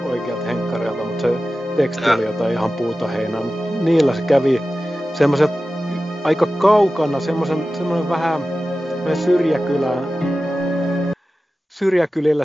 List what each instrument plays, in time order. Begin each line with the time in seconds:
Already playing: harmonium C#3, analog synth pad F3 A#3 D#4 G#4 C5, harp G#4, violin section D#5
0.95 harp C6
5.32 harp D#5
7.50 harp C4
8.04 alto flute C5
8.38 analog synth pad A#3
8.79 analog synth pad G#4
9.12 harp D#4
9.44 analog synth pad D#4
10.21 harp F3 C#4, alto flute C#5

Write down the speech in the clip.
oikealta henkkareilta, mutta se teksti Ja. oli jotain ihan puuta heinää. Niillä se kävi semmoiset aika kaukana, semmoisen, semmoinen vähän syrjäkylä, syrjäkylillä